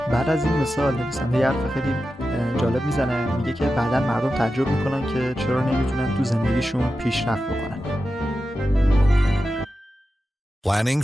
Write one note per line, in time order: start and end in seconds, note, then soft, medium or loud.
0.00 0.12 D5 loud
0.09 0.23 D2 medium
0.09 0.24 D2 medium
0.09 0.23 D3 medium
0.09 0.23 F3 soft
0.09 0.24 A3 soft
0.09 0.24 D4 soft
0.09 0.24 E4 medium
0.09 0.43 F4 medium
0.09 0.42 F5 medium
0.43 0.58 D2 medium
0.43 0.58 D3 medium
0.43 0.58 F3 medium
0.43 0.58 A#3 medium
0.43 0.59 A#3 medium
0.43 0.58 D4 medium
0.43 0.58 F4 medium
0.43 0.59 F4 medium
0.43 0.78 A4 medium
0.43 0.80 A5 loud
0.78 0.93 D2 medium
0.78 0.93 D3 medium
0.78 0.93 F3 soft
0.78 0.93 A#3 soft
0.78 0.93 D4 soft
0.78 0.93 F4 soft
0.78 0.93 F4 medium
0.78 0.96 G4 medium
0.78 0.95 G5 medium
0.97 1.13 F4 medium
0.97 1.13 F5 medium
1.13 1.28 D2 medium
1.13 1.28 D3 medium
1.13 1.28 F3 soft
1.13 1.28 A#3 soft
1.13 1.23 C4 medium
1.13 1.28 D4 soft
1.13 1.28 F4 medium
1.13 1.22 C5 medium
1.31 1.39 A1 soft
1.31 1.48 A#1 medium
1.31 1.49 D4 medium
1.31 1.48 D5 medium
1.39 1.44 A#1 medium
1.39 1.48 B1 medium
1.47 1.63 C2 medium
1.47 1.63 C3 medium
1.47 1.63 D3 medium
1.47 1.63 G3 medium
1.47 1.66 A#3 medium
1.47 1.63 C4 medium
1.47 1.63 D4 medium
1.47 1.63 E4 medium
1.47 1.66 A#4 medium
1.68 2.01 C4 medium
1.68 2.04 C5 medium
1.83 1.98 G1 medium
1.83 1.99 G1 medium
1.83 1.98 G2 soft
1.83 1.98 D3 soft
1.83 1.98 G3 soft
1.83 1.98 C4 soft
1.83 1.99 C4 soft
1.83 1.99 D4 soft
1.83 1.99 E4 soft
2.02 2.11 D4 medium
2.02 2.10 D5 medium
2.19 2.34 C2 medium
2.19 2.34 C3 medium
2.19 2.34 D3 soft
2.19 2.34 G3 soft
2.19 2.34 C4 soft
2.19 2.34 D4 soft
2.19 2.34 E4 medium
2.19 2.34 E4 soft
2.19 2.37 E5 medium
2.23 2.38 E4 medium
2.38 2.55 C4 medium
2.38 2.54 C5 medium
2.54 2.70 F2 medium
2.54 2.69 C3 medium
2.54 2.70 F3 medium
2.54 2.70 A3 medium
2.54 2.62 D4 medium
2.54 2.70 E4 medium
2.54 2.70 F4 medium
2.54 2.60 D5 medium
2.67 2.74 A5 medium
2.74 3.07 G4 medium
2.74 3.07 G5 medium
2.90 3.05 C2 medium
2.90 3.06 C2 medium
2.90 3.05 C3 medium
2.90 3.05 F3 soft
2.90 3.05 A3 soft
2.90 3.05 E4 medium
2.90 3.05 E4 soft
2.90 3.06 F4 medium
3.09 3.26 F4 medium
3.09 3.25 F5 medium
3.25 3.40 F2 medium
3.25 3.41 F2 medium
3.25 3.40 C3 soft
3.25 3.40 F3 medium
3.25 3.40 A3 soft
3.25 3.36 D4 medium
3.25 3.40 E4 soft
3.25 3.41 E4 medium
3.25 3.40 F4 soft
3.25 3.34 D5 medium
3.44 3.53 E4 medium
3.44 3.51 E5 medium
3.60 3.75 D2 medium
3.60 3.75 D3 medium
3.60 3.75 F#3 medium
3.60 3.75 A3 medium
3.60 3.76 A3 medium
3.60 3.76 D4 medium
3.60 3.75 F#4 medium
3.60 3.76 F#4 medium
3.60 4.34 D5 medium
3.64 4.29 D4 medium
3.95 4.10 A1 medium
3.95 4.10 A2 medium
3.95 4.10 D3 soft
3.95 4.10 F#3 soft
3.95 4.10 A3 soft
3.95 4.11 A3 soft
3.95 4.11 D4 soft
3.95 4.10 F#4 medium
3.95 4.11 F#4 medium
4.30 4.45 D2 medium
4.30 4.46 D2 medium
4.30 4.45 D3 medium
4.30 4.45 F#3 soft
4.30 4.46 A3 soft
4.30 4.45 D4 soft
4.30 4.46 F#4 medium
4.30 4.65 F#4 medium
4.30 4.64 F#5 medium
4.65 4.80 G1 medium
4.65 4.80 G1 loud
4.65 4.80 G2 medium
4.65 4.80 D3 medium
4.65 4.80 A3 medium
4.65 4.80 A#3 medium
4.65 4.80 G4 medium
4.65 4.81 A4 medium
4.65 5.00 A4 medium
4.65 4.99 A5 medium
5.00 5.15 D2 medium
5.00 5.15 D3 medium
5.00 5.15 A3 soft
5.00 5.15 A#3 soft
5.00 5.15 G4 soft
5.00 5.15 G4 medium
5.00 5.19 G4 medium
5.00 5.15 A4 medium
5.00 5.20 G5 medium
5.19 5.28 F4 medium
5.19 5.27 F5 medium
5.35 5.51 G1 medium
5.35 5.51 G2 medium
5.35 5.51 D3 medium
5.35 5.51 A3 soft
5.35 5.50 A#3 medium
5.35 5.51 A#3 soft
5.35 5.51 G4 soft
5.35 5.51 G4 medium
5.35 5.51 A4 medium
5.35 5.55 C5 medium
5.39 5.54 C4 medium
5.54 5.70 A#1 medium
5.54 5.72 D4 medium
5.54 5.71 D5 medium
5.58 5.63 A1 medium
5.58 5.67 A#1 medium
5.66 5.71 B1 medium
5.71 5.86 C2 medium
5.71 5.86 C3 medium
5.71 5.86 F3 medium
5.71 5.86 G3 medium
5.71 5.86 C4 medium
5.71 5.86 F4 medium
5.71 5.82 F4 medium
5.71 5.86 G4 medium
5.71 5.81 F5 medium
5.91 6.19 G4 medium
5.91 6.19 G5 medium
6.06 6.21 G1 medium
6.06 6.21 G2 medium
6.06 6.21 F3 soft
6.06 6.21 G3 soft
6.06 6.21 C4 soft
6.06 6.21 F4 soft
6.06 6.22 G4 medium
6.23 6.42 D5 medium
6.23 6.26 E5 medium
6.27 6.42 D4 medium
6.42 6.57 C2 medium
6.42 6.58 C2 medium
6.42 6.58 C3 medium
6.42 6.57 E3 soft
6.42 6.57 G3 soft
6.42 6.58 C4 soft
6.42 6.61 C4 medium
6.42 6.58 E4 soft
6.42 6.62 E4 medium
6.42 6.58 G4 medium
6.42 6.58 G4 soft
6.42 6.60 C5 medium
6.42 6.61 E5 medium
6.63 6.71 E4 medium
6.63 6.70 E5 medium
6.78 6.93 D2 medium
6.78 6.94 D2 medium
6.78 6.93 D3 medium
6.78 6.93 A3 medium
6.78 6.93 C4 medium
6.78 6.94 C4 medium
6.78 6.94 D4 medium
6.78 6.88 D4 medium
6.78 6.93 F4 medium
6.78 6.94 F4 medium
6.78 6.88 D5 medium
6.98 7.30 F4 medium
6.98 7.34 F5 medium
7.14 7.29 A1 medium
7.14 7.29 A1 soft
7.14 7.29 A2 soft
7.14 7.29 D3 soft
7.14 7.29 A3 soft
7.14 7.29 C4 soft
7.14 7.29 D4 soft
7.14 7.29 F4 soft
7.34 7.66 E4 medium
7.34 7.66 E5 medium
7.49 7.64 D2 medium
7.49 7.64 D3 medium
7.49 7.64 A3 soft
7.49 7.64 C4 soft
7.49 7.64 D4 soft
7.49 7.64 F4 soft
7.67 7.83 F1 soft
7.67 7.76 E2 soft
7.75 7.80 F2 medium
7.80 7.85 F#2 medium
7.80 7.99 A#3 medium
7.84 7.99 G1 medium
7.84 8.00 G1 medium
7.84 8.00 G2 medium
7.84 7.99 D3 medium
7.84 8.00 G3 medium
7.84 8.00 A#3 medium
7.84 7.99 D4 medium
7.84 7.95 D4 medium
7.84 7.99 G4 medium
7.84 8.00 G4 medium
7.84 7.95 D5 medium
8.05 8.53 A#3 medium
8.05 8.53 A#4 medium
8.20 8.35 D2 medium
8.20 8.35 D3 medium
8.20 8.35 G3 soft
8.20 8.35 A#3 soft
8.20 8.35 D4 soft
8.20 8.35 G4 soft
8.55 8.70 G1 medium
8.55 8.70 G1 soft
8.55 8.70 G2 soft
8.55 8.70 D3 soft
8.55 8.70 G3 soft
8.55 8.70 A#3 soft
8.55 8.65 C4 medium
8.55 8.70 D4 soft
8.55 8.70 G4 soft
8.59 8.66 C5 medium
8.73 8.89 F1 soft
8.73 8.81 E2 soft
8.73 8.90 E4 medium
8.73 8.90 E5 medium
8.81 8.85 F2 medium
8.86 9.04 G1 medium
8.86 8.90 F#2 medium
8.86 9.04 E3 medium
8.86 9.04 A#3 medium
8.86 9.04 E4 medium
8.90 9.05 G1 medium
8.90 9.05 G2 medium
8.90 9.05 G3 medium
8.90 9.05 A#3 medium
8.90 9.00 D4 medium
8.90 9.05 G4 medium
8.90 9.01 D5 medium
9.09 9.41 F4 medium
9.09 9.41 F5 medium
9.24 9.39 G1 medium
9.24 9.39 G2 medium
9.24 9.39 E3 soft
9.24 9.39 G3 soft
9.24 9.39 A#3 soft
9.24 9.39 E4 soft
9.24 9.39 G4 soft
9.24 9.40 G4 soft
9.44 9.65 E4 medium
9.44 9.65 E5 medium
9.59 9.65 G1 medium
9.59 9.65 G2 medium
9.59 9.65 E3 soft
9.59 9.65 G3 soft
9.59 9.65 A#3 soft
9.59 9.65 E4 soft
9.59 9.65 G4 soft